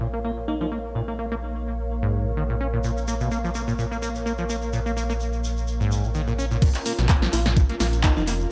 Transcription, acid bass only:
0, 0, Header, 1, 2, 480
1, 0, Start_track
1, 0, Key_signature, -5, "minor"
1, 0, Tempo, 472441
1, 967, Time_signature, 4, 2, 24, 8
1, 8655, End_track
2, 0, Start_track
2, 0, Title_t, "Acid bass"
2, 0, Program_c, 0, 38
2, 7, Note_on_c, 0, 46, 76
2, 78, Note_off_c, 0, 46, 0
2, 137, Note_on_c, 0, 58, 78
2, 198, Note_off_c, 0, 58, 0
2, 248, Note_on_c, 0, 58, 69
2, 319, Note_off_c, 0, 58, 0
2, 488, Note_on_c, 0, 58, 77
2, 559, Note_off_c, 0, 58, 0
2, 618, Note_on_c, 0, 53, 77
2, 678, Note_off_c, 0, 53, 0
2, 728, Note_on_c, 0, 58, 71
2, 799, Note_off_c, 0, 58, 0
2, 967, Note_on_c, 0, 46, 77
2, 1039, Note_off_c, 0, 46, 0
2, 1097, Note_on_c, 0, 58, 68
2, 1158, Note_off_c, 0, 58, 0
2, 1207, Note_on_c, 0, 58, 70
2, 1279, Note_off_c, 0, 58, 0
2, 1338, Note_on_c, 0, 58, 97
2, 1374, Note_off_c, 0, 58, 0
2, 2058, Note_on_c, 0, 44, 96
2, 2297, Note_on_c, 0, 46, 72
2, 2312, Note_off_c, 0, 44, 0
2, 2357, Note_off_c, 0, 46, 0
2, 2407, Note_on_c, 0, 51, 83
2, 2478, Note_off_c, 0, 51, 0
2, 2537, Note_on_c, 0, 46, 74
2, 2597, Note_off_c, 0, 46, 0
2, 2647, Note_on_c, 0, 61, 76
2, 2718, Note_off_c, 0, 61, 0
2, 2777, Note_on_c, 0, 46, 69
2, 2837, Note_off_c, 0, 46, 0
2, 2887, Note_on_c, 0, 46, 81
2, 2958, Note_off_c, 0, 46, 0
2, 3127, Note_on_c, 0, 58, 71
2, 3199, Note_off_c, 0, 58, 0
2, 3257, Note_on_c, 0, 47, 72
2, 3348, Note_off_c, 0, 47, 0
2, 3367, Note_on_c, 0, 58, 79
2, 3438, Note_off_c, 0, 58, 0
2, 3497, Note_on_c, 0, 53, 72
2, 3557, Note_off_c, 0, 53, 0
2, 3607, Note_on_c, 0, 58, 75
2, 3678, Note_off_c, 0, 58, 0
2, 3737, Note_on_c, 0, 46, 79
2, 3797, Note_off_c, 0, 46, 0
2, 3847, Note_on_c, 0, 46, 84
2, 3919, Note_off_c, 0, 46, 0
2, 3977, Note_on_c, 0, 58, 73
2, 4037, Note_off_c, 0, 58, 0
2, 4087, Note_on_c, 0, 58, 73
2, 4158, Note_off_c, 0, 58, 0
2, 4326, Note_on_c, 0, 58, 77
2, 4398, Note_off_c, 0, 58, 0
2, 4457, Note_on_c, 0, 53, 74
2, 4517, Note_off_c, 0, 53, 0
2, 4566, Note_on_c, 0, 58, 73
2, 4638, Note_off_c, 0, 58, 0
2, 4806, Note_on_c, 0, 46, 84
2, 4878, Note_off_c, 0, 46, 0
2, 4937, Note_on_c, 0, 58, 65
2, 4997, Note_off_c, 0, 58, 0
2, 5046, Note_on_c, 0, 58, 70
2, 5118, Note_off_c, 0, 58, 0
2, 5176, Note_on_c, 0, 58, 98
2, 5213, Note_off_c, 0, 58, 0
2, 5896, Note_on_c, 0, 44, 96
2, 6137, Note_on_c, 0, 46, 72
2, 6152, Note_off_c, 0, 44, 0
2, 6197, Note_off_c, 0, 46, 0
2, 6246, Note_on_c, 0, 51, 80
2, 6318, Note_off_c, 0, 51, 0
2, 6377, Note_on_c, 0, 46, 81
2, 6437, Note_off_c, 0, 46, 0
2, 6486, Note_on_c, 0, 61, 72
2, 6558, Note_off_c, 0, 61, 0
2, 6617, Note_on_c, 0, 46, 69
2, 6677, Note_off_c, 0, 46, 0
2, 6727, Note_on_c, 0, 46, 80
2, 6798, Note_off_c, 0, 46, 0
2, 6967, Note_on_c, 0, 58, 75
2, 7039, Note_off_c, 0, 58, 0
2, 7097, Note_on_c, 0, 47, 73
2, 7188, Note_off_c, 0, 47, 0
2, 7208, Note_on_c, 0, 58, 80
2, 7279, Note_off_c, 0, 58, 0
2, 7337, Note_on_c, 0, 53, 75
2, 7397, Note_off_c, 0, 53, 0
2, 7447, Note_on_c, 0, 58, 76
2, 7518, Note_off_c, 0, 58, 0
2, 7577, Note_on_c, 0, 46, 79
2, 7638, Note_off_c, 0, 46, 0
2, 7687, Note_on_c, 0, 46, 83
2, 7759, Note_off_c, 0, 46, 0
2, 7817, Note_on_c, 0, 58, 81
2, 7877, Note_off_c, 0, 58, 0
2, 7927, Note_on_c, 0, 58, 75
2, 7999, Note_off_c, 0, 58, 0
2, 8167, Note_on_c, 0, 58, 83
2, 8239, Note_off_c, 0, 58, 0
2, 8297, Note_on_c, 0, 53, 81
2, 8357, Note_off_c, 0, 53, 0
2, 8407, Note_on_c, 0, 58, 81
2, 8479, Note_off_c, 0, 58, 0
2, 8655, End_track
0, 0, End_of_file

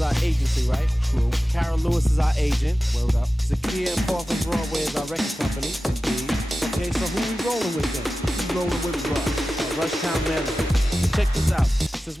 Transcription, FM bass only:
0, 0, Header, 1, 2, 480
1, 0, Start_track
1, 0, Tempo, 441176
1, 123, Time_signature, 4, 2, 24, 8
1, 12909, End_track
2, 0, Start_track
2, 0, Title_t, "FM bass"
2, 0, Program_c, 0, 39
2, 123, Note_on_c, 0, 34, 93
2, 2019, Note_off_c, 0, 34, 0
2, 2043, Note_on_c, 0, 34, 87
2, 3939, Note_off_c, 0, 34, 0
2, 4203, Note_on_c, 0, 41, 94
2, 4375, Note_off_c, 0, 41, 0
2, 4683, Note_on_c, 0, 39, 97
2, 4855, Note_off_c, 0, 39, 0
2, 5163, Note_on_c, 0, 41, 99
2, 5335, Note_off_c, 0, 41, 0
2, 5643, Note_on_c, 0, 41, 90
2, 5815, Note_off_c, 0, 41, 0
2, 6123, Note_on_c, 0, 39, 99
2, 6295, Note_off_c, 0, 39, 0
2, 6603, Note_on_c, 0, 34, 95
2, 6776, Note_off_c, 0, 34, 0
2, 7083, Note_on_c, 0, 39, 104
2, 7255, Note_off_c, 0, 39, 0
2, 7563, Note_on_c, 0, 39, 89
2, 7735, Note_off_c, 0, 39, 0
2, 8043, Note_on_c, 0, 34, 97
2, 8215, Note_off_c, 0, 34, 0
2, 8523, Note_on_c, 0, 32, 103
2, 8695, Note_off_c, 0, 32, 0
2, 9002, Note_on_c, 0, 34, 101
2, 9175, Note_off_c, 0, 34, 0
2, 9482, Note_on_c, 0, 34, 94
2, 9655, Note_off_c, 0, 34, 0
2, 9963, Note_on_c, 0, 41, 98
2, 10135, Note_off_c, 0, 41, 0
2, 10442, Note_on_c, 0, 39, 97
2, 10615, Note_off_c, 0, 39, 0
2, 10923, Note_on_c, 0, 39, 89
2, 11095, Note_off_c, 0, 39, 0
2, 11403, Note_on_c, 0, 41, 94
2, 11575, Note_off_c, 0, 41, 0
2, 11883, Note_on_c, 0, 41, 102
2, 12055, Note_off_c, 0, 41, 0
2, 12363, Note_on_c, 0, 39, 102
2, 12535, Note_off_c, 0, 39, 0
2, 12842, Note_on_c, 0, 39, 91
2, 12909, Note_off_c, 0, 39, 0
2, 12909, End_track
0, 0, End_of_file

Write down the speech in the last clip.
our agency, right? True. Carol Lewis is our agent. Word up. Zakia and Fourth and Broadway is our record company. Indeed. Okay, so who we rolling with then? We rolling with Rush, uh, Rush Town Management. So check this out. Since